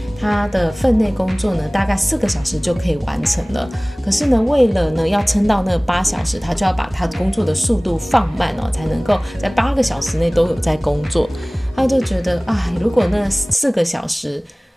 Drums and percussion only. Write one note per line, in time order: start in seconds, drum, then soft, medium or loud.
0.08 open hi-hat loud
0.08 shaker medium
0.21 closed hi-hat medium
0.21 shaker soft
0.32 kick loud
0.32 clap loud
0.32 closed hi-hat medium
0.32 shaker soft
0.56 open hi-hat medium
0.56 shaker medium
0.70 cross-stick medium
0.70 closed hi-hat medium
0.70 shaker soft
0.81 kick loud
0.81 closed hi-hat medium
0.81 shaker soft
0.94 closed hi-hat medium
1.05 cross-stick medium
1.05 open hi-hat loud
1.05 shaker medium
1.19 shaker soft
1.29 kick loud
1.29 clap loud
1.29 closed hi-hat medium
1.29 shaker soft
1.54 open hi-hat medium
1.54 shaker medium
1.67 closed hi-hat medium
1.67 shaker soft
1.78 kick loud
1.78 closed hi-hat medium
1.78 shaker soft
2.03 open hi-hat loud
2.03 shaker medium
2.16 closed hi-hat medium
2.16 shaker soft
2.27 kick loud
2.27 clap loud
2.27 closed hi-hat medium
2.27 shaker soft
2.52 open hi-hat loud
2.52 shaker medium
2.65 cross-stick medium
2.65 closed hi-hat medium
2.65 shaker soft
2.76 kick loud
2.76 closed hi-hat medium
2.76 shaker soft
2.89 closed hi-hat medium
3.00 kick medium
3.00 open hi-hat loud
3.00 shaker medium
3.14 shaker soft
3.25 kick loud
3.25 clap loud
3.25 closed hi-hat medium
3.25 shaker soft
3.49 open hi-hat loud
3.49 shaker medium
3.62 cross-stick medium
3.62 closed hi-hat medium
3.62 shaker soft
3.73 kick loud
3.73 closed hi-hat medium
3.73 shaker soft
3.98 open hi-hat loud
3.98 shaker medium
4.11 closed hi-hat medium
4.11 shaker soft
4.22 kick loud
4.22 clap loud
4.22 closed hi-hat medium
4.22 shaker soft
4.47 open hi-hat loud
4.47 shaker medium
4.60 cross-stick medium
4.60 closed hi-hat medium
4.60 shaker soft
4.71 kick loud
4.71 closed hi-hat medium
4.71 shaker soft
4.84 closed hi-hat medium
4.96 cross-stick medium
4.96 open hi-hat loud
4.96 shaker medium
5.09 shaker soft
5.20 kick loud
5.20 clap loud
5.20 closed hi-hat medium
5.20 shaker soft
5.44 open hi-hat loud
5.44 shaker medium
5.58 closed hi-hat medium
5.58 shaker soft
5.69 kick loud
5.69 closed hi-hat medium
5.69 shaker soft
5.93 open hi-hat loud
5.93 shaker medium
6.06 closed hi-hat medium
6.06 shaker soft
6.17 kick loud
6.17 clap loud
6.17 closed hi-hat medium
6.17 shaker soft
6.42 open hi-hat loud
6.42 shaker medium
6.55 cross-stick medium
6.55 closed hi-hat medium
6.55 shaker soft
6.66 kick loud
6.66 closed hi-hat medium
6.66 shaker soft
6.79 closed hi-hat medium
6.91 kick medium
6.91 open hi-hat loud
6.91 shaker medium
7.04 shaker soft
7.15 kick loud
7.15 clap loud
7.15 closed hi-hat medium
7.15 shaker soft
7.39 open hi-hat loud
7.39 shaker medium
7.53 cross-stick medium
7.53 closed hi-hat medium
7.53 shaker soft
7.64 kick loud
7.64 closed hi-hat medium
7.64 shaker soft
7.88 open hi-hat loud
7.88 high conga loud
7.88 low conga medium
7.88 shaker medium
8.01 closed hi-hat medium
8.01 shaker soft
8.12 kick loud
8.12 clap loud
8.12 closed hi-hat medium
8.12 shaker soft
8.36 open hi-hat medium
8.36 muted conga soft
8.36 low conga medium
8.36 shaker medium
8.50 cross-stick medium
8.50 closed hi-hat medium
8.50 shaker soft
8.61 kick loud
8.61 closed hi-hat medium
8.61 shaker soft
8.75 closed hi-hat soft
8.86 cross-stick medium
8.86 open hi-hat loud
8.86 shaker medium
8.99 high conga medium
8.99 shaker soft
9.10 kick loud
9.10 clap loud
9.10 closed hi-hat medium
9.10 shaker soft
9.35 open hi-hat medium
9.35 shaker medium
9.48 closed hi-hat medium
9.48 shaker soft
9.59 kick loud
9.59 closed hi-hat medium
9.59 shaker soft
9.83 open hi-hat loud
9.83 high conga medium
9.83 low conga medium
9.83 shaker medium
9.97 closed hi-hat medium
9.97 shaker soft
10.07 kick loud
10.07 clap loud
10.07 closed hi-hat medium
10.07 shaker soft
10.32 open hi-hat medium
10.32 muted conga soft
10.32 low conga medium
10.32 shaker medium
10.45 cross-stick medium
10.45 closed hi-hat medium
10.45 shaker soft
10.56 kick loud
10.56 closed hi-hat medium
10.56 shaker soft
10.69 closed hi-hat medium
10.69 muted conga medium
10.81 kick medium
10.81 open hi-hat loud
10.81 shaker medium
10.94 muted conga medium
10.94 high conga medium
10.94 shaker soft
11.05 kick loud
11.05 clap loud
11.05 closed hi-hat medium
11.05 shaker soft
11.30 open hi-hat medium
11.30 shaker medium
11.43 cross-stick medium
11.43 closed hi-hat medium
11.43 shaker soft
11.54 kick loud
11.54 closed hi-hat medium
11.54 shaker soft
11.78 open hi-hat loud
11.78 high conga medium
11.78 low conga medium
11.78 shaker medium
11.92 closed hi-hat medium
11.92 shaker soft
12.03 kick loud
12.03 clap loud
12.03 closed hi-hat medium
12.03 shaker soft
12.27 open hi-hat medium
12.27 muted conga soft
12.27 low conga medium
12.27 shaker medium
12.41 cross-stick medium
12.41 closed hi-hat medium
12.41 shaker soft
12.52 kick loud
12.52 closed hi-hat medium
12.52 shaker soft
12.65 closed hi-hat medium
12.76 cross-stick medium
12.76 open hi-hat loud
12.76 shaker medium
12.89 high conga medium
12.89 shaker soft
13.00 kick loud
13.00 clap loud
13.00 closed hi-hat medium
13.00 shaker soft
13.25 open hi-hat medium
13.25 shaker medium
13.38 closed hi-hat medium
13.38 shaker soft
13.49 kick loud
13.49 closed hi-hat medium
13.49 shaker soft